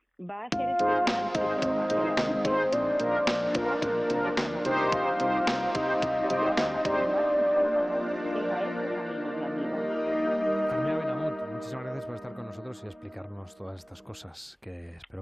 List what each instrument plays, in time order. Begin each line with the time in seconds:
0.52 fm bass G#1, string machine D#3 G#3 C4, soft synth lead F5, kick, closed hi-hat
0.79 fm bass G#1, analog polysynth D#4 G#4 C5, closed hi-hat
1.07 fm bass G#1, snare, closed hi-hat
1.35 fm bass G#1, analog polysynth D#4 G#4 C5, soft synth lead D#5, kick, closed hi-hat
1.62 fm bass G#1, soft synth lead D#5, kick, closed hi-hat
1.90 fm bass A#1, analog polysynth D#4 G#4 C5, closed hi-hat
2.17 fm bass C2, snare, closed hi-hat
2.45 fm bass G#1, analog polysynth D#4 G#4 C5, soft synth lead C5, kick, closed hi-hat
2.72 fm bass A#1, string machine F3 A#3 D4, soft synth lead D5, closed hi-hat
3.00 fm bass A#1, analog polysynth D4 F4 A#4, soft synth lead D5, closed hi-hat
3.27 fm bass A#1, snare, closed hi-hat
3.55 fm bass A#1, analog polysynth D4 F4 A#4, soft synth lead A#4, kick, closed hi-hat
3.82 fm bass A#1, kick, closed hi-hat
4.10 fm bass C2, analog polysynth D4 F4 A#4, closed hi-hat
4.37 fm bass D2, snare, closed hi-hat
4.65 fm bass C2, string machine G3 C4 D#4, analog polysynth D#4 G4 C5, closed hi-hat
4.92 soft synth lead F5, kick, closed hi-hat
5.20 fm bass C2, analog polysynth D#4 G4 C5, closed hi-hat
5.47 fm bass C2, snare, closed hi-hat
5.75 fm bass C2, analog polysynth D#4 G4 C5, soft synth lead D#5, kick, closed hi-hat
6.02 fm bass C2, kick, closed hi-hat
6.30 fm bass C2, analog polysynth D#4 G4 C5, closed hi-hat
6.57 fm bass D2, snare, closed hi-hat
6.85 fm bass G#1, analog polysynth D#4 G4 C5, soft synth lead D5, kick, closed hi-hat
7.13 string machine F3 A#3 D4
9.33 string machine G3 A#3 D#4, soft synth lead D#5